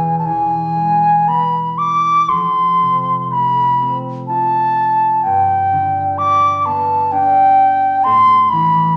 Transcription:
Already playing: harp E2 B2 B3 D4, flute G#5
0.19 flute A5
0.26 harp E3, flute G#5
0.77 harp G#3
1.27 harp B3, flute B5
1.78 flute D6
2.29 harp F2, flute C6
2.81 harp C3
3.31 harp A3, flute B5
3.81 harp C4
4.27 harp F4, flute A5
5.23 harp G2, flute G5
5.72 harp D3
6.18 harp G3, flute D6
6.65 harp B3, flute A5
7.12 harp D4, flute G5
8.04 harp A2, flute C6
8.50 harp E3, flute B5

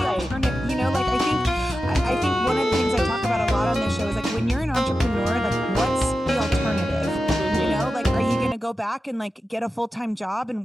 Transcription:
Already playing: grand piano A#2 G#3 D#4 E4, tenor saxophone F#4
0.17 fretless electric bass C2, snare
0.30 floor tom
0.43 fretless electric bass B1, grand piano C#3 F#3 B3 D#4, tenor saxophone C#4, kick, closed hi-hat, muted conga, low conga
0.56 high conga, low conga
0.69 tenor saxophone D#4, closed hi-hat
0.81 fretless electric bass F#2, low conga
0.94 tenor saxophone F#4, closed hi-hat, high conga, low conga
1.07 fretless electric bass B1, low conga
1.19 snare, closed hi-hat, muted conga
1.31 fretless electric bass B2, high conga, low conga
1.45 tenor saxophone F4, kick, closed hi-hat
1.56 fretless electric bass B1, low conga
1.70 tenor saxophone D#4, closed hi-hat, high conga
1.83 fretless electric bass F#2, grand piano C#3 F#3 B3 F4, low conga
1.95 fretless electric bass C2, tenor saxophone F4, kick, closed hi-hat, muted conga, low conga
2.08 grand piano F3 A#3 D#4 G#4, high conga, low conga
2.22 fretless electric bass F#2, tenor saxophone F#4, closed hi-hat
2.33 low conga
2.46 fretless electric bass D#2, grand piano F3 A#3 D#4 G#4, tenor saxophone A4, closed hi-hat, high conga, low conga
2.58 grand piano F3 A#3 D#4 G#4, low conga
2.72 fretless electric bass F2, grand piano G3 C4 F4, snare, closed hi-hat, muted conga
2.86 high conga, low conga
2.97 fretless electric bass F2, tenor saxophone G4, kick, closed hi-hat
3.12 low conga
3.23 fretless electric bass A2, tenor saxophone F4, closed hi-hat, high conga
3.35 low conga
3.48 fretless electric bass A#1, grand piano F3 A#3 D#4 G#4, tenor saxophone C4, kick, closed hi-hat, muted conga, low conga
3.62 high conga, low conga
3.74 tenor saxophone C#4, closed hi-hat
3.86 fretless electric bass F2, low conga
3.99 tenor saxophone C#4, closed hi-hat, high conga, low conga
4.11 fretless electric bass A#1, low conga
4.24 snare, closed hi-hat, muted conga
4.37 fretless electric bass A#2, high conga, low conga
4.50 kick, closed hi-hat
4.61 fretless electric bass A#1, low conga
4.74 tenor saxophone C4, closed hi-hat, high conga
4.86 fretless electric bass F2, grand piano F3 A#3 D#4 G#4, low conga
4.92 tenor saxophone C4
5.00 tenor saxophone A#3, kick, closed hi-hat, muted conga, low conga
5.13 grand piano F3 A#3 D#4 A#4, high conga
5.25 fretless electric bass F2, closed hi-hat
5.39 low conga
5.50 fretless electric bass A#2, grand piano F3 A#3 D#4 G#4, closed hi-hat, high conga
5.61 grand piano F3 A#3 D#4 G#4, low conga
5.74 fretless electric bass A#1, grand piano F3 A#3 D#4 G4, tenor saxophone C4, snare, closed hi-hat, muted conga, low conga
5.89 high conga, low conga
6.01 fretless electric bass A#1, grand piano G#5, kick, closed hi-hat
6.26 fretless electric bass D#2, tenor saxophone C#4, grand piano F5, snare, high conga
6.39 snare, low conga
6.50 fretless electric bass D#2, grand piano D#3 G#3 C#4 F#4, kick, crash, muted conga
6.65 high conga, low conga
6.77 fretless electric bass F#2, closed hi-hat
6.90 fretless electric bass D#2, low conga
7.02 grand piano D#3 G#3 C#4 F4, closed hi-hat
7.07 tenor saxophone D#4
7.15 muted fretless electric bass stroke, high conga
7.28 fretless electric bass D#3, kick, snare, closed hi-hat, muted conga, low conga
7.41 low conga
7.52 fretless electric bass D#2, grand piano D#3 G#3 C#4 F#4, closed hi-hat, low conga
7.66 fretless electric bass C#2, high conga
7.80 tenor saxophone C#4, closed hi-hat
8.03 fretless electric bass G2, grand piano F3 A#3 D#4 G4, kick, closed hi-hat, muted conga
8.07 tenor saxophone C4
8.17 high conga, low conga
8.30 fretless electric bass A#2, closed hi-hat, low conga
8.43 low conga

